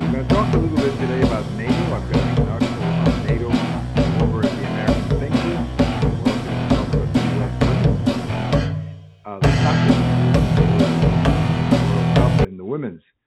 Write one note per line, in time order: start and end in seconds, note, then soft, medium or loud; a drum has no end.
0.06 0.26 B1 loud
0.29 0.50 E1 loud
0.29 0.48 E2 medium
0.29 0.48 B2 loud
0.29 0.49 E3 loud
0.29 kick loud
0.29 snare loud
0.29 open hi-hat medium
0.53 0.73 E1 medium
0.53 kick medium
0.75 0.95 E1 loud
0.75 snare loud
0.75 open hi-hat medium
0.98 1.18 E1 medium
0.98 1.17 E2 medium
0.98 1.17 B2 medium
0.98 1.18 E3 medium
1.22 1.41 E1 medium
1.22 kick loud
1.22 snare loud
1.22 open hi-hat medium
1.45 1.64 E1 medium
1.67 1.87 C#2 medium
1.67 1.85 E2 medium
1.67 1.86 B2 medium
1.67 1.86 E3 medium
1.67 snare loud
1.67 open hi-hat medium
1.91 2.10 B1 medium
2.13 2.33 E1 medium
2.13 2.31 E2 medium
2.13 2.32 B2 loud
2.13 2.32 E3 loud
2.13 kick loud
2.13 snare loud
2.13 open hi-hat medium
2.36 2.56 E1 medium
2.36 kick medium
2.60 2.79 E1 medium
2.60 snare loud
2.60 open hi-hat medium
2.80 3.01 E1 medium
2.80 2.99 E2 medium
2.80 3.00 B2 loud
2.80 3.00 E3 loud
3.05 3.24 E1 medium
3.05 kick loud
3.05 snare loud
3.05 open hi-hat medium
3.28 3.47 C#2 medium
3.28 kick medium
3.49 3.69 E2 medium
3.49 3.69 B2 medium
3.49 3.69 E3 loud
3.49 snare loud
3.49 open hi-hat medium
3.72 3.92 B1 loud
3.95 4.16 E1 medium
3.95 4.14 E2 loud
3.95 4.14 B2 medium
3.95 4.15 E3 medium
3.95 kick loud
3.95 snare loud
3.95 open hi-hat medium
4.20 4.39 E1 medium
4.20 kick medium
4.42 4.61 E1 medium
4.42 snare loud
4.42 open hi-hat medium
4.63 4.85 E1 medium
4.63 4.82 E2 medium
4.63 4.83 B2 loud
4.63 4.83 E3 loud
4.87 5.07 E1 medium
4.87 kick loud
4.87 snare loud
4.87 open hi-hat medium
5.11 5.30 E1 medium
5.11 kick medium
5.32 5.53 C#2 medium
5.32 5.51 E2 medium
5.32 5.51 B2 loud
5.32 5.51 E3 medium
5.32 snare loud
5.32 open hi-hat medium
5.56 5.75 B1 medium
5.78 5.98 E1 loud
5.78 5.97 E2 medium
5.78 5.97 B2 medium
5.78 5.97 E3 loud
5.78 kick loud
5.78 snare loud
5.78 open hi-hat medium
6.02 6.21 E1 medium
6.02 kick medium
6.24 6.43 E1 medium
6.24 snare loud
6.24 open hi-hat medium
6.46 6.66 E1 medium
6.46 6.65 E2 loud
6.46 6.66 B2 loud
6.46 6.66 E3 loud
6.70 6.90 E1 loud
6.70 kick loud
6.70 snare loud
6.70 open hi-hat medium
6.93 7.12 C#2 medium
6.93 kick medium
7.14 7.35 E2 medium
7.14 7.34 E2 medium
7.14 7.34 B2 loud
7.14 7.35 E3 loud
7.14 snare loud
7.14 open hi-hat medium
7.38 7.58 B1 medium
7.61 7.81 E1 loud
7.61 7.79 E2 medium
7.61 7.80 B2 loud
7.61 7.80 E3 loud
7.61 kick loud
7.61 snare loud
7.61 open hi-hat medium
7.84 8.03 E1 medium
7.84 kick medium
8.06 8.26 E1 medium
8.06 snare loud
8.06 open hi-hat medium
8.29 8.50 E1 medium
8.29 8.47 E2 loud
8.29 8.48 B2 loud
8.29 8.48 E3 loud
8.52 kick loud
8.52 crash medium
9.42 9.63 E1 loud
9.42 10.55 E2 medium
9.42 10.56 B2 loud
9.42 10.55 E3 medium
9.42 kick loud
9.42 crash loud
9.67 9.86 E1 medium
9.88 10.08 B1 medium
9.88 snare loud
9.88 open hi-hat medium
10.11 10.31 E1 medium
10.34 10.53 E1 medium
10.34 kick loud
10.34 open hi-hat medium
10.55 10.77 E1 medium
10.55 10.78 E2 medium
10.55 10.78 B2 medium
10.55 10.82 E3 medium
10.55 kick medium
10.79 10.99 E1 medium
10.79 11.23 E2 medium
10.79 11.24 B2 medium
10.79 11.28 E3 medium
10.79 snare loud
10.79 open hi-hat medium
11.02 11.22 E1 medium
11.02 kick medium
11.24 11.44 E1 loud
11.24 12.37 E2 medium
11.24 12.38 B2 loud
11.24 12.37 E3 loud
11.24 kick loud
11.24 open hi-hat medium
11.49 11.68 E1 medium
11.71 11.90 B1 medium
11.71 snare loud
11.71 open hi-hat medium
11.94 12.13 E1 loud
12.16 12.35 E1 medium
12.16 kick loud
12.16 open hi-hat medium
12.38 12.45 E1 medium
12.38 12.45 E2 medium
12.38 12.45 B2 medium
12.38 12.45 E3 medium
12.38 kick medium